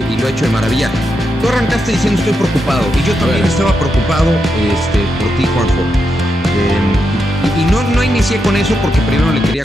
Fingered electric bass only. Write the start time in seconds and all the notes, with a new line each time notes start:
Already playing: A1
0.18 A2
0.44 A1
0.69 A1
0.94 A1
1.19 A1
1.45 A1
1.70 A1
1.95 A1
2.21 A2
2.45 A1
2.71 A1
2.94 E1
3.20 E1
3.45 E1
3.69 E1
3.94 E1
4.19 E2
4.44 E1
4.70 E1
4.95 F1
5.20 F1
5.45 F1
5.69 F1
5.94 F1
6.19 F2
6.45 F1
6.69 F1
6.94 G1
7.20 G1
7.44 G1
7.70 G1
7.94 G1
8.19 G2
8.44 G1
8.69 G1
8.94 A1
9.19 A1
9.44 A1